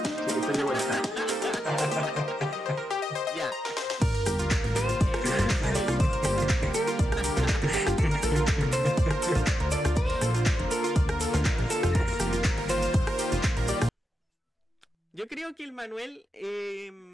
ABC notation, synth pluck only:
X:1
M:4/4
L:1/16
Q:1/4=121
K:Gm
V:1 name="Synth pluck"
e c B G e c B G e c B G e c B G | e c B G e c B G e c e c b B c c | d B G F d B G F d B G F d B G F | d B G F d B G F d B G F d B G F |
d B A F d B A F d B A F d B A F | d B A F d B A F d B A F d B A F | c B G F c B F F c B G F c B G F |]